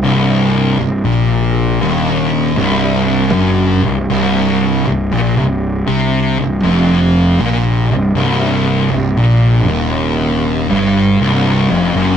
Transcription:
X:1
M:4/4
L:1/16
Q:1/4=59
K:Cm
V:1 name="Tonewheel organ"
[C,DG]16- | [C,DG]16- | [C,DG]16 |]
V:2 name="Distorted electric guitar" clef=bass
C,,3 C,, B,,3 E,,3 C,,3 ^F,,2 C,, | C,,3 C,, B,, C,,2 C,2 C,, F,,3 B,,2 C,, | C,,3 C,, B,,2 E,,4 G,,2 C,,2 F,, ^F,, |]
V:3 name="Distorted electric guitar" clef=bass
C,,3 C,, B,,3 E,,3 C,,3 ^F,,2 C,, | C,,3 C,, B,, C,,2 C,2 C,, F,,3 B,,2 C,, | C,,3 C,, B,,2 E,,4 G,,2 C,,2 F,, ^F,, |]
V:4 name="Fingered electric bass" clef=bass
C,,,3 C,,, B,,,3 E,,,3 C,,,3 ^F,,,2 C,,, | C,,,3 C,,, B,,, C,,,2 C,,2 C,,, F,,,3 B,,,2 C,,, | C,,,3 C,,, B,,,2 E,,,4 G,,,2 C,,,2 F,,, ^F,,, |]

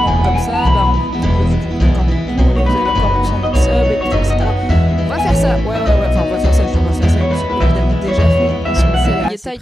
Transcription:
X:1
M:4/4
L:1/8
Q:"Swing" 1/4=207
K:E
V:1 name="Clean electric guitar"
g f g b4- b- | b3 z4 z | z c B B4 d | c3 c d d f2 |
e3 g c2 z e | d6 z2 | z c B B e3 c | c2 z e2 f e g |]
V:2 name="Steel-string acoustic guitar"
[E,,B,,E,G,B,E] [E,G,B,E] [E,G,B,E] [E,G,B,E] [E,,B,,E,G,B,E] [E,G,B,E] [E,G,B,E] [E,G,B,E] | [E,,B,,E,G,B,E] [E,G,B,E] [E,G,B,E] [E,G,B,E] [E,,B,,E,G,B,E] [E,G,B,E] [E,G,B,E] [E,G,B,E] | [B,,F,B,DF] [B,DF] [F,B,DF] [B,DF] [B,,F,B,DF] [B,DF] [F,B,DF] [B,DF] | [B,,F,B,DF] [B,DF] [F,B,DF] [B,DF] [B,,F,B,DF] [B,DF] [F,B,DF] [B,DF] |
[E,,B,,E,G,B,E] [E,G,B,E] [E,G,B,E] [E,G,B,E] [A,,E,A,CE] [A,CE] [E,A,CE] [A,CE] | [B,,F,B,DF] [B,DF] [F,B,DF] [B,DF] [B,,F,B,DF] [B,DF] [F,B,DF] [B,DF] | [E,,B,,E,G,B,E] [E,G,B,E] [E,G,B,E] [E,G,B,E] [E,,B,,E,G,B,E] [E,G,B,E] [E,G,B,E] [E,G,B,E] | [E,,B,,E,G,B,E] [E,G,B,E] [E,G,B,E] [E,G,B,E] [E,,B,,E,G,B,E] [E,G,B,E] [E,G,B,E] [E,G,B,E] |]
V:3 name="Upright bass" clef=bass
E,,,3 z B,,,3 z | E,,,3 z B,,,3 z | B,,,3 z F,,,3 z | B,,,3 z F,,,3 z |
E,,3 z A,,,3 z | B,,,3 z C,, z D,, z | E,,3 z B,,,3 z | E,,3 z B,,,3 z |]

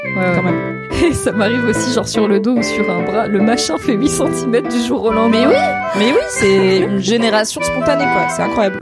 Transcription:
X:1
M:3/4
L:1/16
Q:"Swing" 1/4=144
K:Clyd
V:1 name="Clarinet"
c4 A4 G4 | B8 z4 | c4 A4 A4 | G8- G2 z2 |
d2 e2 f3 e d2 B2 | c4 z8 | d2 e2 f3 e d2 B2 |]
V:2 name="Erhu"
z12 | z12 | z12 | z12 |
B2 c2 d3 c B2 G2 | G4 z8 | B2 c2 B3 c B2 G2 |]
V:3 name="Steel-string acoustic guitar"
z4 [G,CE]2 z2 [G,CE]2 z2 | z4 [A,CE]2 z2 [A,CE]2 z2 | [A,DG]4 [A,DF]2 z2 [A,DF]2 z2 | z4 [B,EG]2 z2 [B,EG]2 z2 |
z4 [B,DG]2 z2 [B,DG]2 z2 | z4 [CEG]2 z2 [CEG]2 z2 | z4 [B,EG]2 z2 [B,EG]2 z2 |]
V:4 name="Tuba" clef=bass
C,,12 | A,,,12 | D,,4 D,,8 | E,,12 |
G,,12 | C,,12 | E,,12 |]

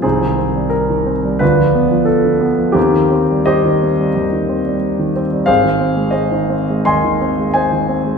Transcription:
X:1
M:4/4
L:1/16
Q:1/4=89
K:Cphr
V:1 name="Grand piano"
[CEA]4 B4 [=DF=B]4 =A4 | [CEG]4 [Gce]8- [Gce]2 z2 | [K:Ab] [Acf]4 [Ace]4 [eac']4 [cea]4 |]
V:2 name="Grand piano" clef=bass
C,, E, C G,2 E, C G, =D,, F, =B, F,2 =D, B, F, | E,, E, C G,2 E, C G, E,, E, C G,2 E, C G, | [K:Ab] A,,, E, C A,2 E, C A, E,, E, C A,2 E, C A, |]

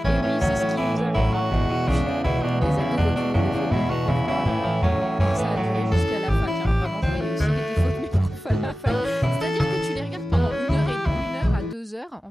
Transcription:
X:1
M:4/4
L:1/16
Q:1/4=163
K:A
V:1 name="Tenor saxophone"
C2 C2 C4 E2 z2 E2 F2- | F4 D4 E2 D2 B,2 E2 | D2 D2 D4 E2 F2 E2 E2- | E4 C4 C2 B,2 A,3 z |
A4 =G2 E2 G2 E2 =C2 A,2 | A,8 z8 | B,2 C2 E2 A2 A4 z4 | B,2 C2 E2 =G2 E4 z4 |]
V:2 name="Steel-string acoustic guitar"
[A,,E,A,CE]2 [A,CE]2 [A,,E,A,CE]2 [A,CE]2 [E,A,CE]2 [A,CE]2 [A,,E,A,CE]2 [A,CE]2 | [E,,B,,E,G,DE]2 [E,G,DE]2 [E,,B,,E,G,DE]2 [E,G,DE]2 [E,G,DE]2 [E,G,DE]2 [E,,B,,E,G,DE]2 [E,G,DE]2 | [E,,B,,E,G,DE]2 [E,G,DE]2 [E,,B,,E,G,DE]2 [E,G,DE]2 [E,G,DE]2 [E,G,DE]2 [E,,B,,E,G,DE]2 [E,G,DE]2 | [A,,E,A,CE]2 [A,CE]2 [A,,E,A,CE]2 [A,CE]2 [E,A,CE]2 [A,CE]2 [A,,E,A,CE]2 [A,CE]2 |
[A,,E,A,CE]2 [A,CE]2 [A,,E,A,CE]2 [A,CE]2 [E,A,CE]2 [A,CE]2 [A,,E,A,CE]2 [A,CE]2 | [D,A,DF]2 [A,DF]2 [D,A,DF]2 [A,DF]2 [D,A,DF]2 [A,DF]2 [D,A,DF]2 [A,DF]2 | [A,,E,A,CE]2 [A,CE]2 [A,,E,A,CE]2 [A,CE]2 [E,A,CE]2 [A,CE]2 [A,,E,A,CE]2 [A,CE]2 | [E,,B,,E,G,DE]2 [E,G,DE]2 [E,,B,,E,G,DE]2 [E,G,DE]2 [E,G,DE]2 [E,G,DE]2 [E,,B,,E,G,DE]2 [E,G,DE]2 |]
V:3 name="Clean electric guitar" clef=bass
[A,,E,]2 [A,,E,]2 [A,,F,]2 [A,,F,]2 [A,,E,]2 [A,,E,]2 [A,,F,]2 [A,,F,]2 | [E,,B,,]2 [E,,B,,]2 [E,,C,]2 [E,,C,]2 [E,,B,,]2 [E,,B,,]2 [E,,C,]2 [E,,C,]2 | [E,,B,,]2 [E,,B,,]2 [E,,C,]2 [E,,C,]2 [E,,B,,]2 [E,,B,,]2 [E,,C,]2 [E,,C,]2 | [A,,E,]2 [A,,E,]2 [A,,F,]2 [A,,F,]2 [A,,E,]2 [A,,E,]2 [A,,F,]2 [A,,F,]2 |
z16 | z16 | z16 | z16 |]
V:4 name="Upright bass" clef=bass
A,,,2 z2 C,,2 z2 B,,,2 z2 A,,,2 z2 | G,,,2 z2 B,,,2 z2 C,,2 z2 D,,2 z2 | E,,2 z2 F,,2 z2 G,,2 z2 B,,2 z2 | A,,2 z2 E,,2 z2 F,,2 z2 G,,2 z2 |
E,,2 z2 G,,,2 z2 A,,,2 z2 C,,2 z2 | D,,2 z2 E,,2 z2 F,,2 z2 G,,2 z2 | A,,2 z2 B,,2 z2 C,2 z2 A,,2 z2 | E,,2 z2 D,,2 z2 C,,2 z2 B,,,2 z2 |]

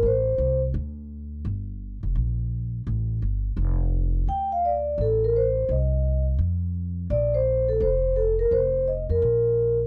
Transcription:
X:1
M:4/4
L:1/8
Q:"Swing" 1/4=170
K:Fmix
V:1 name="Vibraphone"
c3 z4 z | z8 | z8 | g f d2 A B c2 |
e3 z4 z | d c2 A c2 A B | c2 e B4 z |]
V:2 name="Upright bass" clef=bass
A,,,2 C,,2 D,,4 | G,,,3 F,,, B,,,4 | A,,,2 G,,,2 F,,,4 | D,,4 A,,,4 |
C,,4 F,,4 | B,,,4 F,,,4 | F,,,3 F,, B,,,4 |]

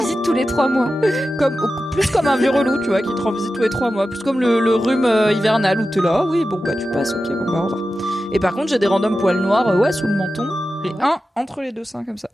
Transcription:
X:1
M:4/4
L:1/16
Q:"Swing 16ths" 1/4=109
K:Bb
V:1 name="Soft synth lead"
d'3 f'4 g'4 e' d'3 z | g'3 f'2- f'/2 f'/2 d'2 d'3/2 g'/2 f'4 z2 | d'3 f'4 g'4 e' d'3 z | g'2- g'/2 g'/2 f'3 d'4 d'4 z2 |
d'3 f'4 g'4 e' d'3 z |]
V:2 name="Tine electric piano"
[B,FGd]2 [B,FGd]2 z2 [E,EGd]6 z4 | [B,FGd]2 [B,FGd]2 z2 [G,DFB]6 z4 | [B,FGd]2 [B,FGd]2 z2 [E,EGd]6 z4 | [B,FGd]2 [B,FG_d=d]2 z2 [G,DFB]6 z4 |
[B,FGd]2 [B,FG_d=d]2 z2 [E,EFGd]6 z4 |]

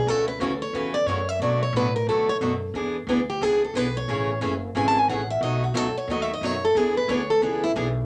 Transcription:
X:1
M:4/4
L:1/16
Q:"Swing" 1/4=179
K:Bdor
V:1 name="Steel-string acoustic guitar"
A2 B2 A2 c2 B2 d2 c2 e2 | d2 c2 B2 _B2 A2 c2 z4 | z6 =G2 ^G2 A2 B2 c2- | c4 z4 (3g2 a2 g2 f2 e2 |
^d2 F2 A2 c2 (3d2 e2 d2 c2 A2 | G2 B2 c2 A2 z2 E2 z4 |]
V:2 name="Steel-string acoustic guitar"
[C,E,A,CF]2 z2 [C,E,A,CF] z3 [C,E,A,CF]2 z2 [C,E,A,CF] z3 | [B,,F,A,DF]2 z2 [B,,F,A,DF] z3 [B,,F,A,DF]2 z2 [B,,F,A,DF] z3 | [E,B,DG]2 z2 [E,B,DG] z3 [E,B,DG]2 z2 [E,B,DG] z3 | [C,E,A,CG]2 z2 [C,E,A,CG] z3 [C,E,A,CG]2 z2 [C,E,A,CG] z3 |
[B,,F,A,^DF]2 z2 [B,,F,A,DF] z3 [B,,F,A,DF]2 z2 [B,,F,A,DF] z3 | [E,B,DG]2 z2 [E,B,DG] z3 [E,B,DG]2 z2 [E,B,DG] z3 |]
V:3 name="Upright bass" clef=bass
C,,4 D,,4 E,,4 F,,4 | B,,4 A,,4 D,,4 F,,4 | E,,4 D,,4 C,,4 B,,,4 | A,,,4 F,,,4 G,,,4 A,,,4 |
B,,,4 C,,2 z2 ^D,,4 F,,4 | E,,4 D,,4 C,,4 B,,,4 |]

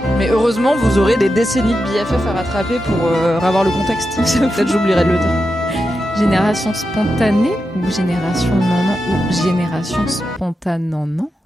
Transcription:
X:1
M:4/4
L:1/16
Q:1/4=116
K:Am
V:1 name="Bandoneon"
c2 d2 c8 f e d2- | d2 f6 b2 a6 | e2 f2 e8 ^g f e2- | e2 g6 c'2 z2 a g ^f2- |
^f2 a6 ^d'2 z2 ^d ^c B2 |]
V:2 name="Violin section"
C2 D2 C8 F E D2- | D2 F6 B2 A6 | E2 F2 E8 ^G F E2- | E2 G6 c2 z2 A G ^F2- |
^F2 A6 ^d2 z2 ^D ^C B,2 |]
V:3 name="Grand piano" clef=bass
[C,,C,G,A,E]2 z4 [C,,C,G,A,E]2 z4 [C,,C,G,A,E]2 z2 | [D,,D,A,CF]2 z4 [A,,,A,,D,A,CF]2 z4 [D,,D,A,CF]2 z2 | [E,,E,A,CA]2 z4 [E,,E,A,CA]2 [E,,E,^G,B,^G]2 z2 [B,,,B,,E,G,B,G]2 z2 | [A,,,A,,E,A,CG]2 z4 [E,,,E,,E,A,CG]2 z4 [A,,,A,,E,A,CG]2 z/2 ^G,,,/2 A,,,/2 _B,,,/2 |
[B,,,B,,^D,A,B,^F]2 z4 [^F,,,^F,,D,A,B,F]2 z4 [B,,,B,,D,A,B,F]2 z2 |]
V:4 name="Double bass" clef=bass
C,,2 z4 C,,2 z4 C,,2 z2 | D,,2 z4 A,,,2 z4 D,,2 z2 | E,,2 z4 E,,2 E,,2 z2 B,,,2 z2 | A,,,2 z4 E,,,2 z4 A,,,2 A,,,2 |
B,,,2 z4 ^F,,,2 z4 B,,,2 z2 |]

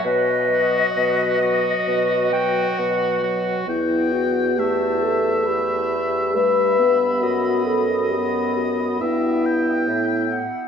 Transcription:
X:1
M:4/4
L:1/8
Q:1/4=67
K:Em
V:1 name="Flute"
^d6 z2 | g2 a2 b2 b2- | b2 b2 g2 e f |]
V:2 name="Oboe"
z F2 F2 F2 F | g2 e4 e2 | ^d4 e g2 z |]
V:3 name="French horn"
z F,2 F,2 F,2 F, | E F G A G2 B2 | F A G F E3 z |]
V:4 name="Clarinet"
B2 B ^d2 g f2 | B,2 A,4 G, B,- | B,2 B,2 B,3 z |]
V:5 name="Bassoon" clef=bass
B,,2 B,,2 B,,2 B,,2 | E,,6 G,,2 | F,,4 G,,2 A,, z |]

